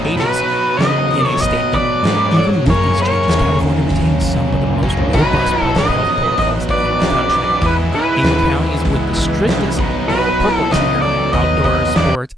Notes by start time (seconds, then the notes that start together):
Already playing: A2 B2 F#3 B3 D#4
0.16 B2 F#4 B4, open hi-hat
0.48 open hi-hat
0.77 C#3 B4 D#5, snare, open hi-hat
1.11 open hi-hat
1.24 A4 C#5, snare
1.42 B2 B4 D#5, kick, open hi-hat
1.72 B4 D5, kick, open hi-hat
2.03 G#2 B2 F#3 B3 D#4, snare, open hi-hat
2.35 A4 D5, open hi-hat
2.52 snare
2.64 F#2 C#3 F#3 A#3, kick, open hi-hat
2.69 C#4 A#4 C#5
2.98 A#4, open hi-hat
3.03 C#5
3.28 E2, snare, open hi-hat
3.59 open hi-hat
3.89 D#2, kick, open hi-hat
4.21 kick, open hi-hat
4.52 C#2, kick
4.67 mid tom
4.83 C#3 F#3 A#3 C#4, kick
4.87 F#2
4.97 floor tom
5.09 B3 D#4 F#4 B4
5.13 B1 B2 F#3 B3 D#4 F#4 B4, kick, open hi-hat, crash
5.43 B3 D#4 F#4 B4, open hi-hat
5.59 E4
5.63 A4
5.72 B3 D#4 F#4 B4, open hi-hat
5.76 G#1 B4 D#5, snare
6.04 B3 D#4 F#4 A4, open hi-hat
6.36 A1 B3 D#4 F#4 B4 D#5, kick, open hi-hat
6.42 B4
6.69 B3 D#4 F#4 B4 D5, kick, open hi-hat
6.74 B4
6.99 B1 B3 D#4 F#4 B4, snare, open hi-hat
7.30 B2 F#3 B3 D#4 F#4 B4, open hi-hat
7.59 E2 E3 G#3 B3 E4 G#4 B4, kick, open hi-hat
7.63 B3 E4 B4
7.91 B3 E4 G#4 B4 C#5, muted picked electric bass stroke, open hi-hat
7.96 E4
8.23 D#2 B3 E4 G#4 B4, snare, open hi-hat
8.52 B3 E4 G#4 B4, open hi-hat
8.72 snare
8.81 B3 E4 G#4 B4, open hi-hat
8.85 C#2, kick
9.12 B3 E4 G#4 B4
9.16 kick, open hi-hat
9.46 C2 B3 E4 G#4 B4, snare, open hi-hat
9.76 B2 F#3 B3 D#4 F#4 B4, kick, open hi-hat
9.80 B3 D#4
10.09 B1 F#4 B4, open hi-hat
10.40 B3 D#4 F#4 G#4, open hi-hat
10.53 E4
10.58 A4
10.68 C#2 B3 D#4 F#4 B4 D#5, open hi-hat
10.73 snare
11.01 B3 D#4 F#4 A4 C#5 D5, open hi-hat
11.32 D#2 B3 D#4 F#4 A4 B4 D#5, kick, open hi-hat
11.63 B3 D#4 F#4 B4 D#5, kick, open hi-hat
11.94 E2 B2 F#3 B3 D#4 F#4 B4 C#5 D5, snare, open hi-hat
11.99 D#4